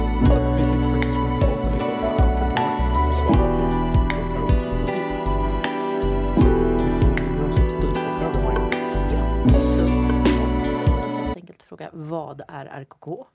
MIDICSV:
0, 0, Header, 1, 7, 480
1, 0, Start_track
1, 0, Key_signature, 2, "minor"
1, 0, Tempo, 769231
1, 160, Time_signature, 4, 2, 24, 8
1, 7079, End_track
2, 0, Start_track
2, 0, Title_t, "Celesta"
2, 0, Program_c, 0, 8
2, 2560, Note_on_c, 0, 74, 78
2, 3518, Note_off_c, 0, 74, 0
2, 4965, Note_on_c, 0, 74, 65
2, 5137, Note_on_c, 0, 78, 55
2, 5263, Note_on_c, 0, 81, 52
2, 5920, Note_off_c, 0, 74, 0
2, 6070, Note_off_c, 0, 78, 0
2, 6189, Note_off_c, 0, 81, 0
2, 6402, Note_on_c, 0, 66, 72
2, 7079, Note_off_c, 0, 66, 0
2, 7079, End_track
3, 0, Start_track
3, 0, Title_t, "String section"
3, 0, Program_c, 1, 48
3, 0, Note_on_c, 1, 62, 70
3, 0, Note_on_c, 1, 69, 73
3, 0, Note_on_c, 1, 78, 67
3, 0, Note_on_c, 1, 83, 84
3, 2055, Note_off_c, 1, 78, 0
3, 2056, Note_off_c, 1, 69, 0
3, 2082, Note_on_c, 1, 76, 69
3, 2083, Note_on_c, 1, 55, 77
3, 5896, Note_off_c, 1, 55, 0
3, 5896, Note_off_c, 1, 62, 0
3, 5896, Note_off_c, 1, 76, 0
3, 5896, Note_off_c, 1, 83, 0
3, 5918, Note_on_c, 1, 62, 72
3, 5919, Note_on_c, 1, 69, 80
3, 5920, Note_on_c, 1, 78, 70
3, 5921, Note_on_c, 1, 83, 85
3, 7079, Note_off_c, 1, 62, 0
3, 7079, Note_off_c, 1, 69, 0
3, 7079, Note_off_c, 1, 78, 0
3, 7079, Note_off_c, 1, 83, 0
3, 7079, End_track
4, 0, Start_track
4, 0, Title_t, "Felt piano"
4, 0, Program_c, 2, 0
4, 0, Control_c, 2, 64, 127
4, 0, Note_on_c, 2, 47, 74
4, 0, Note_on_c, 2, 59, 69
4, 0, Note_on_c, 2, 62, 67
4, 0, Note_on_c, 2, 69, 71
4, 0, Note_on_c, 2, 73, 80
4, 121, Note_off_c, 2, 47, 0
4, 128, Note_off_c, 2, 59, 0
4, 133, Note_on_c, 2, 47, 75
4, 135, Note_off_c, 2, 62, 0
4, 142, Note_off_c, 2, 69, 0
4, 147, Note_on_c, 2, 59, 70
4, 148, Note_off_c, 2, 73, 0
4, 160, Note_on_c, 2, 62, 70
4, 174, Note_on_c, 2, 69, 67
4, 189, Note_on_c, 2, 73, 88
4, 874, Note_off_c, 2, 73, 0
4, 884, Note_on_c, 2, 73, 68
4, 1105, Note_off_c, 2, 73, 0
4, 1123, Note_on_c, 2, 74, 71
4, 1251, Note_off_c, 2, 74, 0
4, 1265, Note_on_c, 2, 76, 68
4, 1356, Note_off_c, 2, 76, 0
4, 1364, Note_on_c, 2, 78, 69
4, 1491, Note_off_c, 2, 78, 0
4, 1505, Note_on_c, 2, 78, 67
4, 1596, Note_off_c, 2, 78, 0
4, 1602, Note_on_c, 2, 81, 72
4, 1824, Note_off_c, 2, 81, 0
4, 1842, Note_on_c, 2, 83, 67
4, 2041, Note_off_c, 2, 47, 0
4, 2048, Note_off_c, 2, 59, 0
4, 2053, Note_on_c, 2, 52, 80
4, 2055, Note_off_c, 2, 62, 0
4, 2062, Note_off_c, 2, 69, 0
4, 2064, Note_off_c, 2, 83, 0
4, 2066, Note_on_c, 2, 59, 68
4, 2081, Note_on_c, 2, 66, 74
4, 2089, Control_c, 2, 64, 0
4, 2096, Note_on_c, 2, 67, 69
4, 2109, Note_on_c, 2, 74, 84
4, 2214, Control_c, 2, 64, 127
4, 3961, Note_off_c, 2, 52, 0
4, 3968, Note_off_c, 2, 59, 0
4, 3975, Note_off_c, 2, 66, 0
4, 3975, Note_on_c, 2, 52, 78
4, 3983, Note_off_c, 2, 67, 0
4, 3988, Note_on_c, 2, 59, 73
4, 3990, Note_off_c, 2, 74, 0
4, 4003, Note_on_c, 2, 66, 73
4, 4017, Note_on_c, 2, 67, 70
4, 4031, Note_on_c, 2, 69, 88
4, 5882, Note_off_c, 2, 52, 0
4, 5889, Note_off_c, 2, 59, 0
4, 5896, Note_off_c, 2, 66, 0
4, 5896, Note_on_c, 2, 47, 79
4, 5903, Note_off_c, 2, 67, 0
4, 5910, Note_off_c, 2, 69, 0
4, 5912, Note_on_c, 2, 59, 69
4, 5926, Note_on_c, 2, 61, 58
4, 5927, Control_c, 2, 64, 0
4, 5940, Note_on_c, 2, 69, 72
4, 5953, Note_on_c, 2, 73, 89
4, 5965, Note_on_c, 2, 62, 74
4, 5970, Note_off_c, 2, 61, 0
4, 6049, Control_c, 2, 64, 127
4, 7079, Note_off_c, 2, 47, 0
4, 7079, Note_off_c, 2, 59, 0
4, 7079, Note_off_c, 2, 62, 0
4, 7079, Note_off_c, 2, 69, 0
4, 7079, Note_off_c, 2, 73, 0
4, 7079, End_track
5, 0, Start_track
5, 0, Title_t, "Clean electric guitar"
5, 0, Program_c, 3, 27
5, 0, Note_on_c, 3, 47, 83
5, 0, Note_on_c, 3, 57, 57
5, 0, Note_on_c, 3, 62, 59
5, 0, Note_on_c, 3, 66, 62
5, 151, Note_off_c, 3, 47, 0
5, 155, Note_off_c, 3, 66, 0
5, 159, Note_on_c, 3, 47, 86
5, 162, Note_on_c, 3, 66, 74
5, 397, Note_off_c, 3, 62, 0
5, 399, Note_on_c, 3, 62, 57
5, 873, Note_off_c, 3, 57, 0
5, 880, Note_on_c, 3, 57, 63
5, 1113, Note_off_c, 3, 57, 0
5, 1121, Note_off_c, 3, 66, 0
5, 1121, Note_on_c, 3, 57, 63
5, 1122, Note_off_c, 3, 62, 0
5, 1124, Note_on_c, 3, 62, 62
5, 1129, Note_on_c, 3, 66, 67
5, 1593, Note_off_c, 3, 57, 0
5, 1600, Note_off_c, 3, 66, 0
5, 1601, Note_off_c, 3, 62, 0
5, 1601, Note_on_c, 3, 57, 57
5, 1604, Note_on_c, 3, 62, 57
5, 1608, Note_on_c, 3, 66, 62
5, 2079, Note_off_c, 3, 47, 0
5, 2081, Note_on_c, 3, 52, 83
5, 2082, Note_off_c, 3, 66, 0
5, 2085, Note_on_c, 3, 67, 71
5, 2136, Note_off_c, 3, 57, 0
5, 2318, Note_off_c, 3, 62, 0
5, 2321, Note_on_c, 3, 62, 62
5, 2803, Note_on_c, 3, 59, 65
5, 3039, Note_off_c, 3, 59, 0
5, 3041, Note_on_c, 3, 59, 62
5, 3042, Note_off_c, 3, 62, 0
5, 3042, Note_off_c, 3, 67, 0
5, 3045, Note_on_c, 3, 62, 59
5, 3049, Note_on_c, 3, 67, 71
5, 3519, Note_off_c, 3, 59, 0
5, 3521, Note_off_c, 3, 67, 0
5, 3521, Note_on_c, 3, 59, 61
5, 3522, Note_off_c, 3, 62, 0
5, 3524, Note_on_c, 3, 62, 59
5, 3528, Note_on_c, 3, 67, 64
5, 3995, Note_off_c, 3, 52, 0
5, 3998, Note_off_c, 3, 67, 0
5, 4002, Note_on_c, 3, 52, 88
5, 4006, Note_on_c, 3, 67, 74
5, 4240, Note_off_c, 3, 62, 0
5, 4243, Note_on_c, 3, 62, 63
5, 4718, Note_off_c, 3, 59, 0
5, 4720, Note_on_c, 3, 59, 64
5, 4959, Note_off_c, 3, 59, 0
5, 4962, Note_on_c, 3, 59, 61
5, 4963, Note_off_c, 3, 62, 0
5, 4963, Note_off_c, 3, 67, 0
5, 4965, Note_on_c, 3, 62, 64
5, 4970, Note_on_c, 3, 67, 68
5, 5439, Note_off_c, 3, 59, 0
5, 5441, Note_off_c, 3, 67, 0
5, 5441, Note_on_c, 3, 59, 62
5, 5442, Note_off_c, 3, 62, 0
5, 5445, Note_on_c, 3, 62, 62
5, 5449, Note_on_c, 3, 67, 68
5, 5921, Note_off_c, 3, 52, 0
5, 5922, Note_on_c, 3, 47, 88
5, 5980, Note_off_c, 3, 67, 0
5, 6161, Note_off_c, 3, 62, 0
5, 6163, Note_on_c, 3, 62, 60
5, 6399, Note_off_c, 3, 59, 0
5, 6401, Note_on_c, 3, 57, 60
5, 6638, Note_off_c, 3, 62, 0
5, 6641, Note_on_c, 3, 62, 60
5, 7079, Note_off_c, 3, 47, 0
5, 7079, Note_off_c, 3, 57, 0
5, 7079, Note_off_c, 3, 62, 0
5, 7079, End_track
6, 0, Start_track
6, 0, Title_t, "Analog synth bass"
6, 0, Program_c, 4, 38
6, 0, Note_on_c, 4, 33, 94
6, 160, Note_on_c, 4, 35, 99
6, 170, Note_off_c, 4, 33, 0
6, 855, Note_off_c, 4, 35, 0
6, 1021, Note_on_c, 4, 33, 91
6, 1105, Note_off_c, 4, 33, 0
6, 1260, Note_on_c, 4, 35, 48
6, 1300, Note_off_c, 4, 35, 0
6, 1364, Note_on_c, 4, 35, 88
6, 1565, Note_off_c, 4, 35, 0
6, 1740, Note_on_c, 4, 35, 87
6, 1842, Note_on_c, 4, 38, 95
6, 1851, Note_off_c, 4, 35, 0
6, 2044, Note_off_c, 4, 38, 0
6, 2081, Note_on_c, 4, 28, 111
6, 2776, Note_off_c, 4, 28, 0
6, 2803, Note_on_c, 4, 28, 48
6, 2858, Note_off_c, 4, 28, 0
6, 2941, Note_on_c, 4, 28, 86
6, 3025, Note_off_c, 4, 28, 0
6, 3181, Note_on_c, 4, 31, 50
6, 3221, Note_off_c, 4, 31, 0
6, 3281, Note_on_c, 4, 31, 91
6, 3483, Note_off_c, 4, 31, 0
6, 3762, Note_on_c, 4, 30, 95
6, 3964, Note_off_c, 4, 30, 0
6, 4001, Note_on_c, 4, 28, 107
6, 4695, Note_off_c, 4, 28, 0
6, 4861, Note_on_c, 4, 30, 89
6, 4945, Note_off_c, 4, 30, 0
6, 5102, Note_on_c, 4, 31, 50
6, 5142, Note_off_c, 4, 31, 0
6, 5204, Note_on_c, 4, 31, 89
6, 5405, Note_off_c, 4, 31, 0
6, 5581, Note_on_c, 4, 31, 101
6, 5665, Note_off_c, 4, 31, 0
6, 5681, Note_on_c, 4, 33, 100
6, 5883, Note_off_c, 4, 33, 0
6, 5921, Note_on_c, 4, 35, 104
6, 6616, Note_off_c, 4, 35, 0
6, 6643, Note_on_c, 4, 33, 47
6, 6698, Note_off_c, 4, 33, 0
6, 6781, Note_on_c, 4, 33, 92
6, 6865, Note_off_c, 4, 33, 0
6, 7022, Note_on_c, 4, 37, 46
6, 7062, Note_off_c, 4, 37, 0
6, 7079, End_track
7, 0, Start_track
7, 0, Title_t, "Drums"
7, 159, Note_on_c, 9, 42, 80
7, 160, Note_on_c, 9, 36, 113
7, 221, Note_off_c, 9, 42, 0
7, 222, Note_off_c, 9, 36, 0
7, 397, Note_on_c, 9, 42, 70
7, 459, Note_off_c, 9, 42, 0
7, 639, Note_on_c, 9, 26, 112
7, 642, Note_on_c, 9, 42, 64
7, 701, Note_off_c, 9, 26, 0
7, 704, Note_off_c, 9, 42, 0
7, 882, Note_on_c, 9, 36, 97
7, 884, Note_on_c, 9, 42, 56
7, 945, Note_off_c, 9, 36, 0
7, 946, Note_off_c, 9, 42, 0
7, 1120, Note_on_c, 9, 42, 73
7, 1182, Note_off_c, 9, 42, 0
7, 1364, Note_on_c, 9, 36, 83
7, 1364, Note_on_c, 9, 42, 64
7, 1426, Note_off_c, 9, 36, 0
7, 1426, Note_off_c, 9, 42, 0
7, 1603, Note_on_c, 9, 26, 97
7, 1603, Note_on_c, 9, 42, 57
7, 1665, Note_off_c, 9, 26, 0
7, 1665, Note_off_c, 9, 42, 0
7, 1838, Note_on_c, 9, 42, 74
7, 1901, Note_off_c, 9, 42, 0
7, 2081, Note_on_c, 9, 36, 116
7, 2081, Note_on_c, 9, 42, 80
7, 2143, Note_off_c, 9, 36, 0
7, 2143, Note_off_c, 9, 42, 0
7, 2317, Note_on_c, 9, 42, 72
7, 2379, Note_off_c, 9, 42, 0
7, 2461, Note_on_c, 9, 36, 91
7, 2523, Note_off_c, 9, 36, 0
7, 2559, Note_on_c, 9, 26, 110
7, 2562, Note_on_c, 9, 42, 66
7, 2622, Note_off_c, 9, 26, 0
7, 2625, Note_off_c, 9, 42, 0
7, 2802, Note_on_c, 9, 36, 94
7, 2805, Note_on_c, 9, 42, 60
7, 2865, Note_off_c, 9, 36, 0
7, 2867, Note_off_c, 9, 42, 0
7, 3039, Note_on_c, 9, 42, 68
7, 3101, Note_off_c, 9, 42, 0
7, 3283, Note_on_c, 9, 42, 63
7, 3345, Note_off_c, 9, 42, 0
7, 3521, Note_on_c, 9, 26, 102
7, 3521, Note_on_c, 9, 42, 61
7, 3583, Note_off_c, 9, 42, 0
7, 3584, Note_off_c, 9, 26, 0
7, 3757, Note_on_c, 9, 42, 70
7, 3820, Note_off_c, 9, 42, 0
7, 4000, Note_on_c, 9, 36, 116
7, 4000, Note_on_c, 9, 42, 83
7, 4063, Note_off_c, 9, 36, 0
7, 4063, Note_off_c, 9, 42, 0
7, 4237, Note_on_c, 9, 42, 72
7, 4299, Note_off_c, 9, 42, 0
7, 4380, Note_on_c, 9, 36, 92
7, 4443, Note_off_c, 9, 36, 0
7, 4477, Note_on_c, 9, 26, 107
7, 4480, Note_on_c, 9, 42, 68
7, 4540, Note_off_c, 9, 26, 0
7, 4543, Note_off_c, 9, 42, 0
7, 4721, Note_on_c, 9, 42, 49
7, 4722, Note_on_c, 9, 36, 105
7, 4783, Note_off_c, 9, 42, 0
7, 4785, Note_off_c, 9, 36, 0
7, 4801, Note_on_c, 9, 42, 51
7, 4863, Note_off_c, 9, 42, 0
7, 4881, Note_on_c, 9, 42, 49
7, 4943, Note_off_c, 9, 42, 0
7, 4959, Note_on_c, 9, 42, 71
7, 5021, Note_off_c, 9, 42, 0
7, 5203, Note_on_c, 9, 42, 66
7, 5266, Note_off_c, 9, 42, 0
7, 5342, Note_on_c, 9, 37, 86
7, 5404, Note_off_c, 9, 37, 0
7, 5444, Note_on_c, 9, 26, 101
7, 5444, Note_on_c, 9, 42, 57
7, 5506, Note_off_c, 9, 26, 0
7, 5506, Note_off_c, 9, 42, 0
7, 5679, Note_on_c, 9, 42, 73
7, 5742, Note_off_c, 9, 42, 0
7, 5922, Note_on_c, 9, 36, 123
7, 5922, Note_on_c, 9, 42, 83
7, 5922, Note_on_c, 9, 49, 95
7, 5984, Note_off_c, 9, 36, 0
7, 5984, Note_off_c, 9, 42, 0
7, 5984, Note_off_c, 9, 49, 0
7, 6158, Note_on_c, 9, 42, 76
7, 6221, Note_off_c, 9, 42, 0
7, 6300, Note_on_c, 9, 37, 66
7, 6363, Note_off_c, 9, 37, 0
7, 6399, Note_on_c, 9, 38, 117
7, 6402, Note_on_c, 9, 42, 72
7, 6462, Note_off_c, 9, 38, 0
7, 6465, Note_off_c, 9, 42, 0
7, 6645, Note_on_c, 9, 42, 65
7, 6707, Note_off_c, 9, 42, 0
7, 6781, Note_on_c, 9, 36, 92
7, 6843, Note_off_c, 9, 36, 0
7, 6881, Note_on_c, 9, 42, 73
7, 6944, Note_off_c, 9, 42, 0
7, 7079, End_track
0, 0, End_of_file